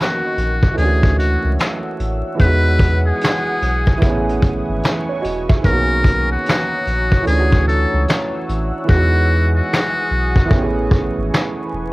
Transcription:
0.00 0.71 D#3 medium
0.00 0.73 A#3 medium
0.00 0.74 B3 medium
0.00 0.75 C#4 medium
0.00 0.77 F#4 medium
0.00 0.80 F#4 medium
0.00 0.76 A#4 medium
0.00 0.76 D#5 medium
0.00 0.76 C#6 loud
0.00 finger snap medium
0.00 snare loud
0.37 0.73 A#1 medium
0.37 closed hi-hat medium
0.63 kick medium
0.73 2.33 E3 medium
0.73 2.35 A3 medium
0.73 2.38 C#5 medium
0.73 2.38 F#5 medium
0.73 2.38 E6 medium
0.77 1.37 D2 loud
0.77 2.37 C#4 medium
0.77 1.14 G#4 medium
0.77 closed hi-hat medium
0.81 2.38 D4 medium
0.81 2.40 F#4 medium
1.03 kick medium
1.03 closed hi-hat soft
1.18 1.55 F#4 medium
1.18 closed hi-hat medium
1.44 1.57 C#2 loud
1.59 finger snap medium
1.59 snare loud
1.59 closed hi-hat medium
1.99 2.22 A1 loud
1.99 closed hi-hat medium
2.35 3.96 E3 medium
2.35 3.98 G#3 medium
2.39 3.12 E2 loud
2.39 3.99 B3 medium
2.39 4.00 G#4 medium
2.39 3.02 B4 loud
2.39 4.00 F#5 medium
2.39 4.00 D#6 medium
2.39 kick medium
2.39 closed hi-hat medium
2.43 4.00 D#4 medium
2.43 4.02 F#4 medium
2.80 kick loud
2.80 closed hi-hat medium
3.07 4.24 G#4 medium
3.21 finger snap loud
3.21 snare loud
3.21 closed hi-hat medium
3.62 3.98 B1 medium
3.62 closed hi-hat medium
3.87 kick medium
3.98 5.59 E3 medium
3.98 5.60 A3 medium
3.98 5.62 B4 medium
3.98 5.62 G#5 medium
3.98 5.62 C#6 medium
4.02 4.61 A1 loud
4.02 5.62 B3 medium
4.02 kick loud
4.02 closed hi-hat medium
4.06 5.63 C#4 medium
4.06 4.85 G#4 medium
4.29 closed hi-hat soft
4.42 kick medium
4.42 closed hi-hat medium
4.69 4.82 G#1 loud
4.83 finger snap medium
4.83 snare loud
4.83 closed hi-hat medium
5.09 5.23 E4 medium
5.09 5.23 C#5 medium
5.21 5.47 E1 medium
5.21 5.47 F#4 medium
5.21 5.47 D#5 medium
5.21 closed hi-hat medium
5.49 5.88 G#4 medium
5.49 5.88 E5 medium
5.49 kick loud
5.61 6.37 B1 loud
5.61 7.22 D#3 medium
5.61 7.23 A#3 medium
5.61 6.27 A#4 loud
5.61 8.85 C#5 medium
5.61 7.24 A#5 medium
5.61 7.24 D#6 medium
5.61 kick medium
5.61 closed hi-hat medium
5.67 7.24 B3 medium
5.67 7.26 C#4 medium
5.72 7.27 F#4 medium
6.04 kick medium
6.04 closed hi-hat medium
6.32 7.23 F#4 medium
6.46 finger snap medium
6.46 snare loud
6.46 closed hi-hat medium
6.86 7.22 A#1 medium
6.86 closed hi-hat medium
7.12 kick medium
7.22 8.83 E3 medium
7.22 8.84 A3 medium
7.26 7.86 D2 loud
7.26 8.86 C#4 medium
7.26 8.87 D4 medium
7.26 7.63 G#4 medium
7.26 10.47 F#5 medium
7.26 8.87 E6 medium
7.26 closed hi-hat medium
7.33 7.38 F4 soft
7.40 8.92 F#4 medium
7.52 kick medium
7.68 8.04 A4 medium
7.68 closed hi-hat medium
7.93 8.06 C#2 loud
8.08 finger snap loud
8.08 snare loud
8.08 closed hi-hat medium
8.49 8.71 A1 loud
8.49 closed hi-hat medium
8.84 10.44 E3 medium
8.84 10.47 G#3 medium
8.88 9.61 E2 loud
8.88 10.48 B3 medium
8.88 9.51 F#4 loud
8.88 10.49 G#4 medium
8.88 10.49 D#6 medium
8.88 kick loud
8.93 10.50 D#4 medium
8.93 10.51 F#4 medium
9.56 10.73 F#4 medium
9.73 finger snap medium
9.73 snare loud
10.11 10.47 B1 medium
10.36 kick medium
10.46 11.92 E3 medium
10.46 11.92 A3 medium
10.50 11.10 A1 loud
10.50 11.92 B3 medium
10.50 11.92 C#4 medium
10.50 11.92 B4 medium
10.50 11.92 G#5 medium
10.50 11.92 C#6 loud
10.50 kick medium
10.57 10.62 G4 medium
10.63 11.92 G#4 medium
10.91 kick loud
11.18 11.30 G#1 loud
11.34 finger snap medium
11.34 snare loud
11.73 11.92 E1 medium

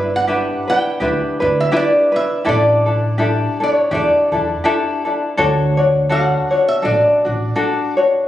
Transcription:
0.00 0.49 G1 medium
0.00 0.27 D4 soft
0.00 0.27 E4 soft
0.00 0.26 B4 soft
0.00 0.14 E5 medium
0.16 0.69 F#5 medium
0.27 0.68 D4 medium
0.27 0.68 E4 medium
0.27 0.68 G4 medium
0.27 0.66 B4 medium
0.68 1.00 D4 soft
0.68 1.00 E4 soft
0.68 0.99 B4 soft
0.68 1.60 G5 loud
1.00 1.14 D2 medium
1.00 1.41 D4 medium
1.00 1.40 E4 medium
1.00 1.41 G4 medium
1.00 1.39 B4 medium
1.40 1.62 D2 medium
1.40 1.71 D4 soft
1.40 1.71 E4 soft
1.40 1.72 B4 soft
1.60 1.75 E5 medium
1.72 2.13 D4 medium
1.72 2.12 E4 medium
1.72 2.13 G4 medium
1.72 2.11 B4 medium
1.76 2.13 D5 medium
2.12 2.44 D4 soft
2.12 2.44 E4 soft
2.12 2.45 B4 soft
2.16 2.48 E5 medium
2.45 3.41 A1 medium
2.45 2.87 D4 medium
2.45 2.86 E4 medium
2.45 2.86 G4 medium
2.45 2.85 A4 medium
2.49 3.63 D5 medium
2.86 3.17 D4 soft
2.86 3.18 E4 soft
2.86 3.18 A4 soft
3.18 3.60 D4 medium
3.18 3.59 E4 medium
3.18 3.59 G4 medium
3.18 3.59 A4 medium
3.60 3.90 D4 soft
3.60 3.91 E4 soft
3.60 3.91 A4 soft
3.60 3.91 C#5 medium
3.91 4.05 E2 medium
3.91 4.33 D4 medium
3.91 4.32 E4 medium
3.91 4.32 G4 medium
3.91 4.31 A4 medium
3.91 5.03 D5 medium
4.32 4.53 E2 medium
4.32 4.63 D4 soft
4.32 4.64 E4 soft
4.32 4.64 A4 soft
4.64 5.06 D4 medium
4.64 5.04 E4 medium
4.64 5.05 G4 medium
4.64 5.04 A4 medium
5.05 5.37 D4 soft
5.05 5.38 E4 soft
5.05 5.36 A4 soft
5.37 6.33 D2 medium
5.37 5.78 D4 medium
5.37 5.77 F#4 medium
5.37 5.79 A4 medium
5.37 5.76 C#5 medium
5.77 6.09 D4 soft
5.77 6.09 F#4 soft
5.77 6.10 C#5 soft
6.09 6.52 D4 medium
6.09 6.51 F#4 medium
6.09 6.51 A4 medium
6.09 6.49 C#5 medium
6.09 6.58 F#5 medium
6.51 6.82 D4 soft
6.51 6.82 F#4 soft
6.51 6.82 C#5 soft
6.58 6.68 E5 medium
6.68 6.85 E5 medium
6.82 6.98 A1 medium
6.82 7.24 D4 medium
6.82 7.24 F#4 medium
6.82 7.24 A4 medium
6.82 7.94 D5 medium
7.25 7.47 A1 medium
7.25 7.55 D4 soft
7.25 7.55 F#4 soft
7.56 7.98 D4 medium
7.56 7.97 F#4 medium
7.56 7.96 A4 medium
7.97 8.28 D4 soft
7.97 8.28 F#4 medium
7.97 8.28 C#5 soft

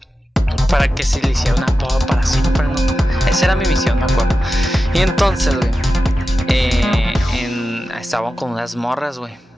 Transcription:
0.36 0.40 F2 medium
0.36 7.41 F3 medium
0.36 7.41 C4 medium
0.36 kick loud
0.36 closed hi-hat medium
0.47 0.58 F1 medium
0.47 0.56 D#2 medium
0.58 0.69 F1 medium
0.58 0.64 C3 loud
0.58 open hi-hat loud
0.69 0.80 F1 medium
0.69 0.73 F3 medium
0.69 closed hi-hat medium
0.80 0.84 F2 medium
0.80 kick loud
0.80 closed hi-hat medium
0.91 1.01 F1 medium
0.91 0.97 F2 medium
1.02 1.13 F1 loud
1.02 open hi-hat loud
1.13 1.17 D#2 medium
1.13 closed hi-hat medium
1.24 1.27 F2 medium
1.24 kick loud
1.24 closed hi-hat medium
1.35 1.45 F1 medium
1.35 1.44 D#2 loud
1.46 1.57 F1 loud
1.46 1.52 C3 loud
1.46 open hi-hat loud
1.57 1.60 F3 medium
1.57 closed hi-hat medium
1.68 1.71 F2 medium
1.68 kick loud
1.68 closed hi-hat medium
1.79 1.89 F1 medium
1.79 1.85 F2 medium
1.90 2.00 F1 loud
1.90 open hi-hat loud
2.01 2.04 D#2 medium
2.01 closed hi-hat medium
2.11 2.15 F2 medium
2.11 kick loud
2.11 closed hi-hat medium
2.22 2.33 F1 medium
2.22 2.31 D#2 loud
2.22 open hi-hat medium
2.33 2.44 F1 medium
2.33 2.39 C3 loud
2.33 open hi-hat loud
2.44 2.55 F1 medium
2.44 2.48 F3 medium
2.44 closed hi-hat medium
2.55 2.59 F2 medium
2.55 kick loud
2.55 closed hi-hat medium
2.66 2.77 F1 medium
2.66 2.72 F2 medium
2.77 2.88 F1 loud
2.77 open hi-hat loud
2.88 2.92 D#2 medium
2.88 closed hi-hat medium
2.99 3.03 F2 medium
2.99 kick loud
2.99 closed hi-hat medium
3.10 3.20 F1 medium
3.10 3.19 D#2 medium
3.21 3.32 F1 loud
3.21 3.27 C3 loud
3.21 open hi-hat loud
3.32 3.36 F3 medium
3.32 closed hi-hat medium
3.43 3.46 F2 medium
3.43 kick loud
3.43 closed hi-hat medium
3.54 3.64 F1 medium
3.54 3.60 F2 medium
3.65 3.76 F1 loud
3.65 open hi-hat loud
3.76 3.79 D#2 medium
3.76 closed hi-hat medium
3.87 3.90 F2 medium
3.87 kick loud
3.87 closed hi-hat medium
3.98 4.08 F1 medium
3.98 4.07 D#2 loud
4.08 4.19 F1 loud
4.08 4.15 C3 loud
4.08 open hi-hat loud
4.20 4.30 F1 medium
4.20 4.23 F3 medium
4.20 closed hi-hat medium
4.30 4.34 F2 medium
4.30 kick loud
4.30 closed hi-hat medium
4.41 4.52 F1 medium
4.41 4.47 F2 medium
4.52 4.63 F1 loud
4.52 open hi-hat loud
4.63 4.67 D#2 medium
4.63 closed hi-hat medium
4.74 4.78 F2 medium
4.74 kick loud
4.74 closed hi-hat medium
4.85 4.96 F1 medium
4.85 4.94 D#2 medium
4.96 5.07 F1 loud
4.96 5.02 C3 medium
4.96 open hi-hat loud
5.07 5.11 F3 medium
5.07 closed hi-hat medium
5.18 5.22 F2 medium
5.18 kick loud
5.18 closed hi-hat medium
5.29 5.39 F1 medium
5.29 5.35 F2 medium
5.40 5.51 F1 loud
5.40 open hi-hat loud
5.51 5.55 D#2 medium
5.51 closed hi-hat medium
5.62 5.65 F2 medium
5.62 kick loud
5.62 closed hi-hat medium
5.73 5.83 F1 medium
5.73 5.82 D#2 loud
5.73 open hi-hat medium
5.84 5.94 F1 loud
5.84 5.90 C3 loud
5.84 open hi-hat loud
5.95 6.05 F1 medium
5.95 5.98 F3 medium
5.95 closed hi-hat medium
6.06 6.09 F2 medium
6.06 kick loud
6.06 closed hi-hat medium
6.17 6.27 F1 medium
6.17 6.23 F2 medium
6.28 6.38 F1 loud
6.28 open hi-hat loud
6.38 6.42 D#2 medium
6.38 closed hi-hat medium
6.49 6.53 F2 medium
6.49 kick loud
6.49 closed hi-hat medium
6.60 6.71 F1 medium
6.60 6.69 D#2 loud
6.71 6.82 F1 loud
6.71 6.80 D#2 loud
6.71 open hi-hat loud
6.82 6.95 G#3 medium
6.82 closed hi-hat medium
6.93 6.99 C3 loud
6.93 kick loud
6.93 closed hi-hat medium
7.04 7.15 F1 medium
7.04 7.10 F3 medium
7.15 7.36 F1 loud
7.15 7.36 F2 loud
7.15 kick loud
7.15 crash medium

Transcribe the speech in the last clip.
Para que si le hiciera un apodo para siempre, ¿no? Esa era mi misión, me acuerdo. Y entonces, güey, eh, en, estaban con unas morras, güey.